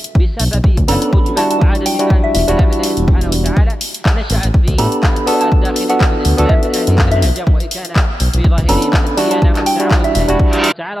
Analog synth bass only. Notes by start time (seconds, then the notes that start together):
0.39 B1
0.53 B1
0.77 D2
0.88 F#1
2.35 E1
2.48 E1
2.97 E1
4.30 A1
4.43 A1
4.68 D2
4.78 A2
6.25 D2
6.38 D2
6.87 F#2
7.22 B1
8.20 B1
8.33 B1
8.58 D2
8.69 F#1
10.15 E1
10.28 E1